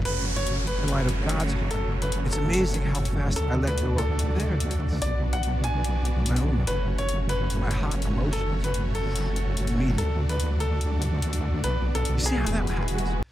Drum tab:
HH |x--xx-x-x-x-xx--|x--xx-x-x-x-xx--|x--xx-x-x-x-xx--|x--xx-x-x-x-xx--|

HH |x--xx-x-x-x-xx--|x--xx-x-x-x-xx--|x--xx-x-x-x-xx--|x--xx-x-x-x-xx--|